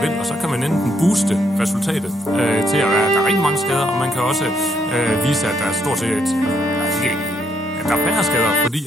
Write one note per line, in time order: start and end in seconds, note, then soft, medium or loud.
0.00 0.67 G2 soft
0.00 0.66 G3 soft
0.00 0.66 A#3 soft
0.00 0.74 A#3 medium
0.00 0.66 D4 soft
0.70 2.23 G2 soft
0.70 2.23 G3 soft
0.70 2.29 G3 medium
0.70 2.23 A#3 soft
0.70 2.23 D4 soft
2.26 5.04 G2 soft
2.26 5.04 G3 soft
2.26 5.04 A#3 soft
2.26 5.04 D4 soft
2.26 3.71 G4 medium
3.70 4.16 F4 medium
4.16 5.07 D#4 medium
5.06 6.41 F#2 soft
5.06 6.41 A3 soft
5.06 5.99 D4 medium
5.06 6.41 D4 soft
5.97 6.44 C4 soft
6.43 7.82 F#2 soft
6.43 7.82 A3 soft
6.43 7.41 D4 medium
6.43 7.82 D4 soft
7.40 7.85 D#4 medium
7.85 8.68 F2 soft
7.85 8.68 A3 soft
7.85 8.68 D4 soft
7.85 8.68 D4 medium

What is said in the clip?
vil, og så kan man enten booste resultatet øh, til at være, at der er rigtig mange skader, og man kan også øh, vise, at der er stort set, eller ikke, øh, at der er færre skader, fordi